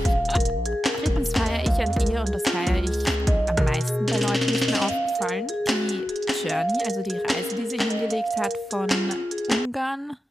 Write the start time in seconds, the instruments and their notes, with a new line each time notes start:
0.05 808-style bass D#1, vibraphone F5, kick, closed hi-hat
0.25 closed hi-hat
0.30 closed hi-hat
0.35 808-style bass D#1, vibraphone A#4, kick, closed hi-hat
0.40 closed hi-hat
0.45 closed hi-hat
0.55 808-style bass A#1
0.66 vibraphone G#4, closed hi-hat
0.85 vibraphone A#4, snare, clap, closed hi-hat
1.06 808-style bass D#1, kick, closed hi-hat
1.26 closed hi-hat
1.35 808-style bass D#2, kick, snare, clap
1.46 vibraphone D#5, closed hi-hat
1.66 808-style bass C#2, vibraphone F5, kick, closed hi-hat
1.86 808-style bass F2, closed hi-hat
1.93 808-style bass C#2, vibraphone A#4, kick, closed hi-hat
2.00 closed hi-hat
2.06 closed hi-hat
2.26 vibraphone G#4, closed hi-hat
2.46 vibraphone F4, snare, clap, closed hi-hat
2.67 808-style bass C#2, kick, closed hi-hat
2.87 vibraphone G#4, closed hi-hat
2.94 closed hi-hat
3.00 closed hi-hat
3.06 808-style bass C#2, snare, clap, closed hi-hat
3.27 808-style bass B1, vibraphone D#5, kick, closed hi-hat
3.47 closed hi-hat
3.57 808-style bass B2, vibraphone A#4, kick, cross-stick, closed hi-hat
3.67 closed hi-hat
3.74 closed hi-hat
3.81 closed hi-hat
3.88 vibraphone G#4, closed hi-hat
4.08 vibraphone A#4, snare, closed hi-hat
4.13 snare, closed hi-hat
4.18 snare, closed hi-hat
4.23 closed hi-hat
4.28 snare, closed hi-hat
4.35 snare
4.41 snare
4.48 snare, closed hi-hat
4.53 snare, closed hi-hat
4.58 snare, closed hi-hat
4.63 closed hi-hat
4.68 vibraphone D#5, snare, open hi-hat
4.75 snare
4.82 snare
4.88 vibraphone F5, closed hi-hat
5.08 closed hi-hat
5.15 vibraphone A#4, closed hi-hat
5.22 closed hi-hat
5.29 closed hi-hat
5.49 vibraphone G#4, closed hi-hat
5.68 vibraphone F#4, snare, clap, closed hi-hat
5.89 closed hi-hat
6.09 vibraphone G#4, closed hi-hat
6.16 closed hi-hat
6.22 closed hi-hat
6.28 snare, clap, closed hi-hat
6.49 vibraphone F5, closed hi-hat
6.70 closed hi-hat
6.75 closed hi-hat
6.80 vibraphone A#4, closed hi-hat
6.85 closed hi-hat
6.90 closed hi-hat
7.10 vibraphone G#4, closed hi-hat
7.29 vibraphone A#4, snare, clap, closed hi-hat
7.50 closed hi-hat
7.70 closed hi-hat
7.79 snare, clap
7.90 vibraphone D#5, closed hi-hat
8.10 vibraphone F5, closed hi-hat
8.31 closed hi-hat
8.37 vibraphone A#4, closed hi-hat
8.44 closed hi-hat
8.51 closed hi-hat
8.70 vibraphone G#4, closed hi-hat
8.90 vibraphone F4, snare, clap, closed hi-hat
9.11 closed hi-hat
9.31 vibraphone G#4, closed hi-hat
9.38 closed hi-hat
9.45 closed hi-hat
9.51 snare, clap, closed hi-hat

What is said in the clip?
Ja. Drittens feiere ich an ihr und das feiere ich am meisten bei Leuten, ist mir aufgefallen. Die Journey, also die Reise, die sie hingelegt hat von Ungarn